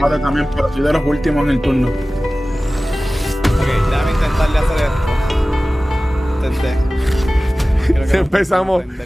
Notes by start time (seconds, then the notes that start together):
Already playing: D1 C4 E4 F#4 A4 D5 F#5
0.95 B4
1.41 B4
1.63 E1 D4 F#4 G4 B4
1.85 B4
2.24 B4 E5
2.93 G4
3.24 G4
3.61 B4
4.61 B4
5.07 A4
5.30 C2 C4 D4 E4 G4 A4
5.53 A4
5.77 A4
5.91 A4
6.59 G4
6.90 G4
7.28 A4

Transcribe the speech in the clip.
combate también, pero soy de los últimos en el turno. Ok, déjame intentarle hacer esto. Intenté. Creo que Ya no empezamos,